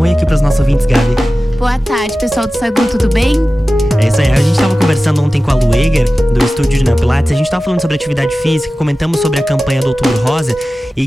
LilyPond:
<<
  \new Staff \with { instrumentName = "Grand piano" } { \time 4/4 \key dis \phrygian \tempo 4 = 132 dis''8 dis''8 cis''8 b'8 b'8 ais'4. | gis'8 dis''8 cis''8 b'8 b'8 ais'8 b'4 | gis'8 dis''8 cis''8 b'8 b'8 ais'4. | dis''8 cis''8 b'8 ais'8 ais'8 gis'8 ais'4 |
dis''8 dis''8 cis''8 b'8 b'8 ais'4. | gis'8 dis''8 cis''8 b'8 b'8 ais'8 b'4 | }
  \new Staff \with { instrumentName = "808-style bass" } { \clef bass \time 4/4 \key dis \phrygian dis,8 dis,,8. dis,,16 dis,,4 dis,,4. | r2 r8 gis,,8 gis,,4~ | gis,,8 gis,8. gis,,16 gis,2~ gis,8 | dis,,8 dis,,4 dis,,8 r8 dis,,8 dis,4 |
r1 | r1 | }
  \new DrumStaff \with { instrumentName = "Drums" } \drummode { \time 4/4 r4 r4 <hc sn>8 <hc sn>8 r4 | hh16 hh16 hh16 hh16 hh16 hh16 hh8 <hc hh sn>16 hh16 hh16 hh16 hh16 hh8. | hh16 hh16 hh16 hh16 hh16 hh16 hho8 <hc hh sn>16 hh16 <hc hh sn>16 hh16 hh16 hh8. | hh16 hh16 hh16 hh16 hh16 hh16 hh8 <hc hh sn>16 hh16 hh16 hh16 hh16 hh8. |
r4 r4 r4 r4 | hh16 hh16 hh16 hh16 hh16 hh16 hh8 <hc hh sn>16 hh16 hh16 hh16 hh16 hh8. | }
>>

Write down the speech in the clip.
oi aqui pros nossos ouvintes, Gabi. Boa tarde, pessoal do Sagu, tudo bem? É isso aí. A gente estava conversando ontem com a Lueger, do estúdio de Pilates, a gente estava falando sobre atividade física, comentamos sobre a campanha do Outubro Rosa e